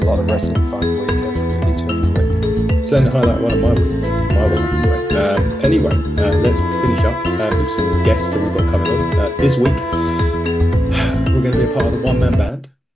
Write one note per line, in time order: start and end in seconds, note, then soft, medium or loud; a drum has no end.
0.02 0.37 E2 loud
0.02 0.57 G#3 loud
0.02 0.15 B4 medium
0.02 kick loud
0.02 cabasa soft
0.15 djembe bass medium
0.28 0.54 E5 medium
0.28 djembe slap medium
0.28 cabasa medium
0.28 claves medium
0.42 0.52 E2 medium
0.42 djembe tone soft
0.42 cabasa soft
0.55 1.91 B3 loud
0.55 0.69 E4 medium
0.55 kick loud
0.55 cabasa soft
0.82 0.92 E2 medium
0.82 1.08 G#4 loud
0.82 cabasa medium
0.96 cabasa soft
1.09 1.19 B1 medium
1.09 1.34 G#4 loud
1.09 kick loud
1.09 cross-stick medium
1.09 cabasa soft
1.09 claves medium
1.22 djembe slap medium
1.35 1.71 E2 loud
1.35 1.49 B4 medium
1.35 djembe tone soft
1.35 cabasa medium
1.49 djembe tone medium
1.49 cabasa soft
1.62 1.88 E5 medium
1.62 kick loud
1.62 cabasa soft
1.76 2.10 E2 medium
1.89 2.16 G#3 medium
1.89 2.03 E4 medium
1.89 cabasa medium
1.89 claves medium
2.03 djembe slap medium
2.03 djembe tone medium
2.03 djembe bass medium
2.03 cabasa soft
2.16 2.51 A1 loud
2.16 2.98 A3 loud
2.16 2.41 A4 loud
2.16 kick loud
2.16 cabasa soft
2.30 djembe bass medium
2.42 2.68 G#4 loud
2.42 djembe slap medium
2.42 cabasa medium
2.57 2.66 A1 medium
2.57 cabasa soft
2.69 2.83 B4 medium
2.69 kick loud
2.69 cabasa soft
2.69 claves medium
2.96 3.07 A1 medium
2.96 3.23 B3 medium
2.96 3.22 E5 medium
2.96 djembe tone soft
2.96 cabasa medium
3.11 cabasa soft
3.22 3.34 E1 medium
3.22 4.05 C4 loud
3.22 3.37 E4 medium
3.22 kick loud
3.22 cross-stick medium
3.22 djembe tone medium
3.22 cabasa soft
3.49 3.85 A1 medium
3.49 3.75 A4 loud
3.49 djembe tone soft
3.49 cabasa medium
3.49 claves medium
3.64 djembe bass loud
3.64 cabasa soft
3.76 4.02 G#4 loud
3.76 kick loud
3.76 cabasa soft
3.91 4.25 A1 medium
4.03 4.31 E4 loud
4.03 4.17 B4 medium
4.03 cabasa medium
4.18 djembe slap medium
4.18 djembe tone medium
4.18 cabasa soft
4.30 4.65 D2 loud
4.30 5.12 F4 loud
4.30 4.56 E5 medium
4.30 kick loud
4.30 cabasa soft
4.30 claves medium
4.45 djembe bass medium
4.57 4.70 E4 medium
4.57 djembe slap medium
4.57 cabasa medium
4.71 4.81 D2 medium
4.71 djembe tone soft
4.71 cabasa soft
4.83 5.09 A4 loud
4.83 kick loud
4.83 cabasa soft
5.10 5.21 D2 medium
5.10 5.37 G#3 loud
5.10 5.36 G#4 loud
5.10 cabasa medium
5.10 claves medium
5.25 cabasa soft
5.37 5.48 A1 loud
5.37 5.87 A3 medium
5.37 5.51 B4 medium
5.37 kick loud
5.37 cross-stick medium
5.37 cabasa soft
5.52 djembe slap medium
5.64 5.99 D2 loud
5.64 5.78 G#4 loud
5.64 cabasa medium
5.78 djembe tone medium
5.78 cabasa soft
5.91 6.04 E4 medium
5.91 kick loud
5.91 cabasa soft
5.91 claves medium
6.06 6.40 D2 medium
6.17 6.47 D4 loud
6.17 6.26 G#4 loud
6.17 djembe bass medium
6.17 cabasa medium
6.31 6.43 G#4 loud
6.31 djembe slap medium
6.31 djembe tone medium
6.31 djembe bass medium
6.31 cabasa soft
6.44 6.80 F2 medium
6.44 7.27 E4 loud
6.44 6.70 G#4 loud
6.44 kick loud
6.44 cabasa soft
6.44 claves medium
6.58 djembe bass loud
6.71 6.85 B4 medium
6.71 djembe slap medium
6.71 cabasa medium
6.86 6.95 F2 medium
6.86 cabasa soft
6.98 7.24 E5 medium
6.98 kick loud
6.98 cabasa soft
7.25 7.35 F2 medium
7.25 7.39 E4 medium
7.25 7.54 F4 loud
7.25 djembe tone soft
7.25 cabasa medium
7.25 claves medium
7.39 cabasa soft
7.51 7.62 C2 medium
7.51 8.33 E4 loud
7.51 7.77 A4 medium
7.51 kick loud
7.51 cross-stick medium
7.51 djembe tone medium
7.51 cabasa soft
7.78 8.14 F2 loud
7.78 8.04 G#4 loud
7.78 djembe tone soft
7.78 cabasa medium
7.92 djembe bass loud
7.92 cabasa soft
8.05 8.19 B4 medium
8.05 kick loud
8.05 cabasa soft
8.05 claves medium
8.19 8.54 F2 medium
8.31 8.51 D4 loud
8.31 8.57 E5 medium
8.31 cabasa medium
8.46 djembe slap soft
8.46 djembe tone medium
8.46 cabasa soft
8.52 8.61 F4 medium
8.58 8.94 E2 loud
8.58 8.72 E4 medium
8.58 9.38 E4 loud
8.58 kick loud
8.58 cabasa soft
8.73 djembe bass medium
8.85 9.11 G#4 loud
8.85 djembe slap medium
8.85 cabasa medium
8.85 claves medium
9.00 9.09 E2 medium
9.00 djembe tone soft
9.00 cabasa soft
9.12 9.38 G#4 loud
9.12 kick loud
9.12 cabasa soft
9.39 9.50 E2 medium
9.39 9.51 F4 loud
9.39 9.52 B4 medium
9.39 cabasa medium
9.53 cabasa soft
9.65 9.76 B1 medium
9.65 10.48 E4 loud
9.65 9.91 E5 medium
9.65 kick medium
9.65 cross-stick medium
9.65 cabasa soft
9.65 claves medium
9.80 djembe slap medium
9.92 10.28 E2 medium
9.92 10.06 E4 medium
9.92 djembe tone soft
9.92 cabasa medium
10.07 djembe tone medium
10.07 cabasa soft
10.19 10.45 G#4 loud
10.19 kick loud
10.19 cabasa soft
10.34 10.68 E2 medium
10.46 10.75 B3 medium
10.46 10.71 G#4 loud
10.46 cabasa medium
10.46 claves medium
10.60 djembe slap medium
10.60 djembe tone medium
10.60 djembe bass medium
10.60 cabasa soft
10.73 11.08 A1 loud
10.73 11.56 C4 loud
10.73 10.86 B4 medium
10.73 kick medium
10.73 cabasa soft
10.88 djembe bass medium
10.99 11.25 E5 medium
10.99 djembe slap medium
10.99 cabasa medium
11.14 11.23 A1 medium
11.14 cabasa soft
11.26 11.40 E4 medium
11.26 kick loud
11.26 cabasa soft
11.26 claves medium
11.53 11.64 A1 medium
11.53 11.80 D4 medium
11.53 11.79 A4 loud
11.53 djembe tone soft
11.53 cabasa medium
11.68 cabasa soft
11.80 11.91 E1 loud
11.80 12.49 C4 medium
11.80 12.05 G#4 loud
11.80 kick medium
11.80 cross-stick medium
11.80 djembe tone medium
11.80 cabasa soft
12.06 12.42 A1 loud
12.06 12.20 B4 medium
12.06 djembe tone soft
12.06 cabasa medium
12.06 claves medium
12.21 djembe bass medium
12.21 cabasa soft
12.33 12.49 E5 medium
12.33 kick loud
12.33 cabasa soft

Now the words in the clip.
lot of wrestling fans' week every each and every week. Certainly highlight one of my week, uh, my yeah. week anyway. Um, anyway, uh, let's finish up uh, with some guests that we've got coming on uh, this week. We're going to be a part of the one man band